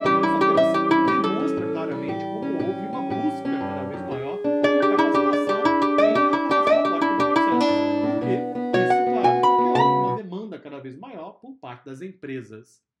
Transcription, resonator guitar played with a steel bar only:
0.06 0.21 G4 medium
0.23 0.39 E4 medium
0.41 0.56 G4 medium
0.57 0.73 E5 loud
0.74 0.90 G4 medium
0.91 1.07 E4 loud
1.08 1.23 G4 medium
1.24 2.22 A4 medium
4.64 4.80 D5 medium
4.82 4.98 G4 medium
4.99 5.14 E4 loud
5.15 5.31 G4 loud
5.33 5.49 D5 medium
5.49 5.65 G4 medium
5.65 5.82 E4 loud
5.82 5.99 G4 medium
5.98 6.15 E5 medium
6.15 6.32 G4 loud
6.33 6.50 E4 medium
6.51 6.67 G4 loud
6.67 6.84 E5 loud
6.85 7.01 G4 medium
7.01 7.18 E4 medium
7.20 7.36 G4 medium
7.36 8.35 E4 loud
8.74 8.90 C#5 medium
8.90 9.23 F#5 medium
9.24 9.40 G#5 medium
9.43 9.74 B5 loud
9.75 10.19 B5 loud

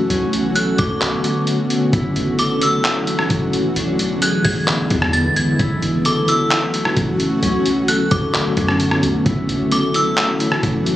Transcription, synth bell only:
0.56 0.77 F#6 medium
0.79 1.43 D6 medium
2.39 2.61 D6 medium
2.63 2.84 E6 medium
4.22 4.44 F#6 medium
4.44 4.66 G#6 medium
5.13 5.35 A6 medium
5.36 5.58 G#6 medium
6.06 6.27 D6 medium
6.29 6.50 E6 medium
7.88 8.10 F#6 medium
8.11 8.76 D6 medium
9.72 9.94 D6 medium
9.96 10.17 E6 medium

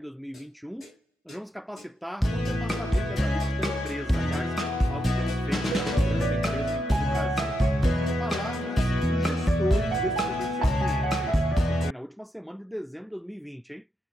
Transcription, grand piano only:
5.71 5.90 B4 medium
5.92 5.98 D5 medium
5.98 6.22 C#5 medium
6.21 6.42 D5 medium
6.46 6.93 E5 medium
6.91 7.15 G#5 medium
7.15 7.38 F#5 medium
7.38 7.62 E5 medium
7.61 7.85 C#5 medium
7.84 9.20 B4 medium
9.47 9.71 D5 medium
9.70 9.95 E5 medium
9.91 10.14 F#5 medium
10.16 10.65 G#5 medium
10.61 10.87 A5 loud
10.81 11.08 G#5 medium
11.03 11.28 F#5 medium
11.27 11.54 E5 medium
11.51 11.91 D5 medium

